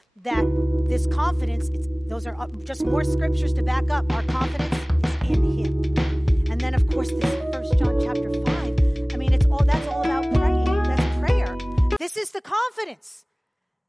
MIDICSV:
0, 0, Header, 1, 5, 480
1, 0, Start_track
1, 0, Key_signature, 4, "minor"
1, 0, Tempo, 625000
1, 263, Time_signature, 4, 2, 24, 8
1, 9189, End_track
2, 0, Start_track
2, 0, Title_t, "Hollow-body jazz guitar"
2, 0, Program_c, 0, 26
2, 7718, Note_on_c, 0, 64, 86
2, 7954, Note_on_c, 0, 66, 83
2, 7957, Note_off_c, 0, 64, 0
2, 8187, Note_off_c, 0, 66, 0
2, 8190, Note_on_c, 0, 68, 83
2, 8636, Note_off_c, 0, 68, 0
2, 8675, Note_on_c, 0, 71, 95
2, 9118, Note_off_c, 0, 71, 0
2, 9155, Note_on_c, 0, 68, 85
2, 9189, Note_off_c, 0, 68, 0
2, 9189, End_track
3, 0, Start_track
3, 0, Title_t, "Tine electric piano"
3, 0, Program_c, 1, 4
3, 238, Note_on_c, 1, 63, 62
3, 252, Note_on_c, 1, 64, 62
3, 269, Note_on_c, 1, 66, 54
3, 288, Note_on_c, 1, 71, 65
3, 2139, Note_off_c, 1, 63, 0
3, 2147, Note_off_c, 1, 64, 0
3, 2152, Note_on_c, 1, 63, 61
3, 2155, Note_off_c, 1, 66, 0
3, 2164, Note_off_c, 1, 71, 0
3, 2169, Note_on_c, 1, 64, 57
3, 2186, Note_on_c, 1, 66, 58
3, 2204, Note_on_c, 1, 71, 68
3, 4056, Note_off_c, 1, 63, 0
3, 4065, Note_off_c, 1, 64, 0
3, 4069, Note_on_c, 1, 63, 61
3, 4073, Note_off_c, 1, 66, 0
3, 4083, Note_off_c, 1, 71, 0
3, 4089, Note_on_c, 1, 64, 63
3, 4105, Note_on_c, 1, 66, 61
3, 4125, Note_on_c, 1, 68, 69
3, 5261, Note_off_c, 1, 63, 0
3, 5272, Note_off_c, 1, 64, 0
3, 5280, Note_off_c, 1, 66, 0
3, 5290, Note_off_c, 1, 68, 0
3, 5292, Note_on_c, 1, 63, 47
3, 5302, Note_on_c, 1, 64, 48
3, 5310, Note_on_c, 1, 66, 42
3, 5321, Note_on_c, 1, 71, 58
3, 5542, Note_on_c, 1, 73, 57
3, 5552, Note_off_c, 1, 71, 0
3, 5677, Note_off_c, 1, 73, 0
3, 5686, Note_on_c, 1, 75, 60
3, 5913, Note_off_c, 1, 75, 0
3, 5918, Note_on_c, 1, 71, 54
3, 5992, Note_on_c, 1, 62, 66
3, 6001, Note_off_c, 1, 64, 0
3, 6011, Note_on_c, 1, 64, 59
3, 6017, Note_off_c, 1, 63, 0
3, 6026, Note_off_c, 1, 66, 0
3, 6027, Note_on_c, 1, 69, 58
3, 6043, Note_on_c, 1, 73, 78
3, 6149, Note_off_c, 1, 71, 0
3, 7467, Note_on_c, 1, 74, 61
3, 7597, Note_off_c, 1, 74, 0
3, 7611, Note_on_c, 1, 78, 63
3, 7897, Note_off_c, 1, 62, 0
3, 7906, Note_off_c, 1, 64, 0
3, 7914, Note_off_c, 1, 69, 0
3, 7920, Note_on_c, 1, 59, 61
3, 7922, Note_off_c, 1, 73, 0
3, 7922, Note_off_c, 1, 78, 0
3, 7936, Note_on_c, 1, 75, 55
3, 7953, Note_on_c, 1, 64, 50
3, 7969, Note_on_c, 1, 66, 65
3, 9189, Note_off_c, 1, 59, 0
3, 9189, Note_off_c, 1, 64, 0
3, 9189, Note_off_c, 1, 66, 0
3, 9189, Note_off_c, 1, 75, 0
3, 9189, End_track
4, 0, Start_track
4, 0, Title_t, "Upright bass"
4, 0, Program_c, 2, 32
4, 264, Note_on_c, 2, 37, 72
4, 2152, Note_off_c, 2, 37, 0
4, 2187, Note_on_c, 2, 37, 73
4, 4074, Note_off_c, 2, 37, 0
4, 4103, Note_on_c, 2, 37, 76
4, 5992, Note_off_c, 2, 37, 0
4, 6026, Note_on_c, 2, 35, 70
4, 7914, Note_off_c, 2, 35, 0
4, 7948, Note_on_c, 2, 37, 93
4, 8669, Note_off_c, 2, 37, 0
4, 8669, Note_on_c, 2, 30, 79
4, 9189, Note_off_c, 2, 30, 0
4, 9189, End_track
5, 0, Start_track
5, 0, Title_t, "Drums"
5, 3147, Note_on_c, 9, 38, 52
5, 3224, Note_off_c, 9, 38, 0
5, 3292, Note_on_c, 9, 38, 46
5, 3369, Note_off_c, 9, 38, 0
5, 3388, Note_on_c, 9, 38, 63
5, 3465, Note_off_c, 9, 38, 0
5, 3528, Note_on_c, 9, 38, 59
5, 3605, Note_off_c, 9, 38, 0
5, 3627, Note_on_c, 9, 38, 76
5, 3703, Note_off_c, 9, 38, 0
5, 3760, Note_on_c, 9, 45, 69
5, 3837, Note_off_c, 9, 45, 0
5, 3869, Note_on_c, 9, 38, 83
5, 3946, Note_off_c, 9, 38, 0
5, 4003, Note_on_c, 9, 43, 81
5, 4080, Note_off_c, 9, 43, 0
5, 4100, Note_on_c, 9, 36, 87
5, 4100, Note_on_c, 9, 42, 80
5, 4176, Note_off_c, 9, 36, 0
5, 4177, Note_off_c, 9, 42, 0
5, 4337, Note_on_c, 9, 42, 61
5, 4413, Note_off_c, 9, 42, 0
5, 4484, Note_on_c, 9, 42, 45
5, 4561, Note_off_c, 9, 42, 0
5, 4578, Note_on_c, 9, 42, 72
5, 4588, Note_on_c, 9, 38, 104
5, 4655, Note_off_c, 9, 42, 0
5, 4665, Note_off_c, 9, 38, 0
5, 4822, Note_on_c, 9, 36, 89
5, 4823, Note_on_c, 9, 42, 69
5, 4899, Note_off_c, 9, 36, 0
5, 4899, Note_off_c, 9, 42, 0
5, 4962, Note_on_c, 9, 42, 47
5, 5038, Note_off_c, 9, 42, 0
5, 5067, Note_on_c, 9, 42, 91
5, 5144, Note_off_c, 9, 42, 0
5, 5202, Note_on_c, 9, 36, 72
5, 5207, Note_on_c, 9, 42, 30
5, 5279, Note_off_c, 9, 36, 0
5, 5284, Note_off_c, 9, 42, 0
5, 5308, Note_on_c, 9, 42, 61
5, 5385, Note_off_c, 9, 42, 0
5, 5443, Note_on_c, 9, 42, 47
5, 5520, Note_off_c, 9, 42, 0
5, 5539, Note_on_c, 9, 42, 87
5, 5557, Note_on_c, 9, 38, 96
5, 5616, Note_off_c, 9, 42, 0
5, 5634, Note_off_c, 9, 38, 0
5, 5783, Note_on_c, 9, 42, 59
5, 5859, Note_off_c, 9, 42, 0
5, 5932, Note_on_c, 9, 36, 69
5, 5933, Note_on_c, 9, 42, 44
5, 6009, Note_off_c, 9, 36, 0
5, 6010, Note_off_c, 9, 42, 0
5, 6023, Note_on_c, 9, 36, 99
5, 6026, Note_on_c, 9, 42, 83
5, 6100, Note_off_c, 9, 36, 0
5, 6103, Note_off_c, 9, 42, 0
5, 6167, Note_on_c, 9, 42, 33
5, 6244, Note_off_c, 9, 42, 0
5, 6261, Note_on_c, 9, 42, 63
5, 6338, Note_off_c, 9, 42, 0
5, 6403, Note_on_c, 9, 42, 44
5, 6480, Note_off_c, 9, 42, 0
5, 6498, Note_on_c, 9, 42, 70
5, 6508, Note_on_c, 9, 38, 109
5, 6574, Note_off_c, 9, 42, 0
5, 6585, Note_off_c, 9, 38, 0
5, 6642, Note_on_c, 9, 42, 32
5, 6719, Note_off_c, 9, 42, 0
5, 6741, Note_on_c, 9, 42, 72
5, 6744, Note_on_c, 9, 36, 91
5, 6818, Note_off_c, 9, 42, 0
5, 6821, Note_off_c, 9, 36, 0
5, 6879, Note_on_c, 9, 42, 45
5, 6956, Note_off_c, 9, 42, 0
5, 6987, Note_on_c, 9, 42, 96
5, 7064, Note_off_c, 9, 42, 0
5, 7125, Note_on_c, 9, 36, 71
5, 7127, Note_on_c, 9, 42, 29
5, 7202, Note_off_c, 9, 36, 0
5, 7204, Note_off_c, 9, 42, 0
5, 7223, Note_on_c, 9, 42, 60
5, 7226, Note_on_c, 9, 36, 81
5, 7300, Note_off_c, 9, 42, 0
5, 7303, Note_off_c, 9, 36, 0
5, 7363, Note_on_c, 9, 42, 48
5, 7374, Note_on_c, 9, 36, 91
5, 7440, Note_off_c, 9, 42, 0
5, 7451, Note_off_c, 9, 36, 0
5, 7461, Note_on_c, 9, 42, 84
5, 7478, Note_on_c, 9, 38, 91
5, 7537, Note_off_c, 9, 42, 0
5, 7555, Note_off_c, 9, 38, 0
5, 7610, Note_on_c, 9, 42, 30
5, 7687, Note_off_c, 9, 42, 0
5, 7708, Note_on_c, 9, 42, 59
5, 7785, Note_off_c, 9, 42, 0
5, 7857, Note_on_c, 9, 42, 46
5, 7934, Note_off_c, 9, 42, 0
5, 7946, Note_on_c, 9, 42, 87
5, 7947, Note_on_c, 9, 36, 104
5, 8023, Note_off_c, 9, 36, 0
5, 8023, Note_off_c, 9, 42, 0
5, 8185, Note_on_c, 9, 42, 65
5, 8262, Note_off_c, 9, 42, 0
5, 8329, Note_on_c, 9, 42, 49
5, 8406, Note_off_c, 9, 42, 0
5, 8425, Note_on_c, 9, 42, 76
5, 8436, Note_on_c, 9, 38, 107
5, 8502, Note_off_c, 9, 42, 0
5, 8513, Note_off_c, 9, 38, 0
5, 8663, Note_on_c, 9, 42, 75
5, 8667, Note_on_c, 9, 36, 100
5, 8740, Note_off_c, 9, 42, 0
5, 8744, Note_off_c, 9, 36, 0
5, 8804, Note_on_c, 9, 42, 50
5, 8880, Note_off_c, 9, 42, 0
5, 8907, Note_on_c, 9, 42, 94
5, 8983, Note_off_c, 9, 42, 0
5, 9046, Note_on_c, 9, 36, 76
5, 9048, Note_on_c, 9, 42, 32
5, 9123, Note_off_c, 9, 36, 0
5, 9124, Note_off_c, 9, 42, 0
5, 9144, Note_on_c, 9, 42, 66
5, 9189, Note_off_c, 9, 42, 0
5, 9189, End_track
0, 0, End_of_file